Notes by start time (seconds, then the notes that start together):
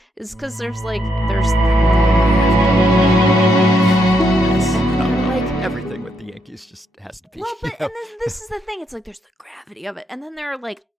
0.29 A1 A2 B5
0.95 E3
1.58 F#3
1.80 C#4 F#4
3.63 A1
4.14 B3
4.19 E4
4.31 D3
5.85 G#3